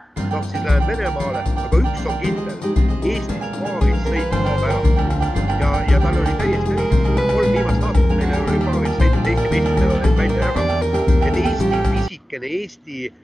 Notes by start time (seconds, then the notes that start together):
0.16 G2 F3 A#3 D4 F4 A#4 D5 G5, pandeiro, shaker, surdo
0.31 A#4 D5 G5, pandeiro, shaker
0.42 muted cavaquinho stroke, pandeiro, shaker
0.54 F3 A#3 D4 A#4 D5 G5, pandeiro, shaker
0.68 D3 F4 A#4 D5 G5, pandeiro, shaker, surdo
0.80 A#4 D5 G5, pandeiro, shaker
0.94 F3 A#3 D4, pandeiro
1.04 A#4 D5 G5, pandeiro, shaker
1.19 G2 F4 A#4 D5 G5, pandeiro, shaker, surdo
1.33 A#4 D5 G5, pandeiro, shaker
1.46 F3 A#3 D4, pandeiro, shaker, surdo
1.56 A#4 D5 G5, pandeiro, shaker
1.71 D3 F3 A#3 D4, muted cavaquinho stroke, pandeiro, shaker, surdo
1.84 A#4 D5 G5, pandeiro, shaker
1.96 F3 A#3 D4 F4 A#4 D5 G5, pandeiro, shaker
2.08 A#4 D5 G5, pandeiro, shaker
2.23 F3 G#3 D#4 F4 G4 G#4 C5 D#5, pandeiro, shaker, surdo
2.36 G#4 C5 D#5, pandeiro, shaker
2.49 muted cavaquinho stroke, pandeiro, shaker
2.62 G#3 D#4 G4 G#4 C5 D#5, pandeiro, shaker
2.76 C3 G#3 D#4 F4 G4 G#4 C5 D#5, pandeiro, shaker, surdo
2.89 G#4 C5 D#5, pandeiro, shaker
3.02 G#3 D#4 G4, pandeiro, shaker
3.14 G#4 C5 D#5, pandeiro, shaker
3.28 A#2 G#3 B3 D4 A#4 F5 G#5, pandeiro, shaker, surdo
3.41 A#4 F5 G#5, pandeiro, shaker
3.53 G#3 B3 D4, pandeiro
3.65 A#4 F5 G#5, pandeiro, shaker
3.79 F3 G#3 B3 G#4, muted cavaquinho stroke, pandeiro, shaker, surdo
3.83 D4
3.92 A#4 F5 G#5, pandeiro, shaker
4.03 G#3 B3 D4 A#4 F5 G#5, pandeiro
4.16 A#4 B4 F5 G#5, pandeiro, shaker
4.31 G1 G2 F3 A#3 D4 F4 A#4 C5 D5 G5, pandeiro, tamborim, shaker, surdo
4.45 A#4 D5 G5, pandeiro, tamborim, shaker
4.56 F3 A#3 D4, muted cavaquinho stroke, pandeiro
4.66 A#4 D5 G5, pandeiro, tamborim, shaker
4.71 A#4
4.83 D2 D3 F4 A#4 D5 G5, pandeiro, shaker, surdo
4.96 F3 A#3 D4 A#4 D5 G5, pandeiro, tamborim, shaker
5.03 G4
5.08 F4, pandeiro, tamborim, shaker
5.20 A#4 D5 G5, pandeiro, tamborim, shaker
5.34 G1 G2 F3 A#3 D4 F4 A#4 D5 G5, pandeiro, shaker, surdo
5.48 A#4 D5 G5, pandeiro, tamborim, shaker
5.61 F3 A#3 D4, pandeiro, tamborim, surdo
5.73 A#4 D5 G5, pandeiro, shaker
5.87 D2 D3 G4, muted cavaquinho stroke, pandeiro, tamborim, shaker, surdo
6.00 F3 A#3 D4 A#4 D5 G5, pandeiro, shaker
6.12 F4 A4 A#4 D5 G5, pandeiro
6.25 A#4 D5 G5, pandeiro, tamborim, shaker
6.39 F1 F3 G#3 D#4 F4 G4 G#4 C5 D#5, pandeiro, tamborim, shaker, surdo
6.53 G#4 C5 D#5, pandeiro, tamborim, shaker
6.65 G#3 D#4 G4, muted cavaquinho stroke, pandeiro, shaker
6.77 G#4 A#4 C5 D#5, pandeiro, tamborim, shaker
6.90 C2 C3 F4 G#4 C5 D#5, pandeiro, shaker, surdo
7.04 G#3 D#4 G4 G#4 C5 D#5, pandeiro, tamborim, shaker
7.17 B4, pandeiro, tamborim
7.28 G#4 C5 D#5, pandeiro, tamborim, shaker
7.43 A#1 A#2 G#3 B3 D4 A#4 F5 G#5, pandeiro, shaker, surdo
7.56 A#4 F5 G#5, pandeiro, tamborim, shaker
7.69 G#3 B3 D4, pandeiro, tamborim, surdo
7.81 A#4 F5 G#5, pandeiro, shaker
7.95 F2 F3 A#4, muted cavaquinho stroke, pandeiro, tamborim, shaker, surdo
8.09 G#3 B3 D4 A#4 F5 G#5, pandeiro, shaker
8.21 D4 F#4 A#4 F5 G#5, pandeiro, shaker
8.33 G4 A#4 F5 G#5, pandeiro, tamborim, shaker
8.47 D#2 D#3 G3 D4 F4 G4 D5 D#5, pandeiro, tamborim, shaker, surdo
8.61 G4 D5 D#5, pandeiro, tamborim, shaker
8.68 C5
8.73 G3 D4 F4 A#4, muted cavaquinho stroke, pandeiro, shaker
8.85 G4 D5 D#5, pandeiro, tamborim, shaker
8.98 A#1 A#2 D4 G4 C5 D5 D#5, pandeiro, shaker, surdo
9.12 G3 D4 F4 G4 D5 D#5, pandeiro, tamborim, shaker
9.25 A#4, pandeiro, tamborim
9.37 G4 D5 D#5, pandeiro, tamborim, shaker
9.51 D#2 D#3 G3 D4 F4 G4 D5 D#5, pandeiro, shaker, surdo
9.65 G4 D5 D#5, pandeiro, tamborim, shaker
9.76 G3 D4 F4, pandeiro, tamborim, shaker, surdo
9.89 G4 D5 D#5, pandeiro, shaker
10.02 A#1 A#2 A4, muted cavaquinho stroke, pandeiro, tamborim, shaker, surdo
10.16 G3 D4 F4 G4 D5 D#5, pandeiro, shaker
10.28 D4 G4 A#4 D5 D#5, pandeiro
10.40 G4 C5 D5 D#5, pandeiro, tamborim, shaker
10.54 E2 E3 A#3 D4 G4 A#4 D5 E5 G5, pandeiro, tamborim, shaker, surdo
10.68 A#4 E5 G5, pandeiro, tamborim, shaker
10.80 A#4, muted cavaquinho stroke, pandeiro
10.92 A#3 D4 G4 A#4 E5 G5, pandeiro, tamborim, shaker
11.07 E2 E3 D4 A#4 E5 G5, pandeiro, shaker, surdo
11.21 A#4 E5 G5, pandeiro, tamborim, shaker
11.32 A#3 D4 G4 A4, pandeiro, tamborim, shaker
11.44 A#4 E5 G5, pandeiro, tamborim, shaker
11.58 A1 A2 G3 C#4 F4 G4 A4 C#5 G5, pandeiro, shaker, surdo
11.71 A4 C#5 G5, pandeiro, tamborim, shaker
11.84 G3 C#4 F4, pandeiro, tamborim, shaker, surdo
11.96 A4 C#5 G5, pandeiro, shaker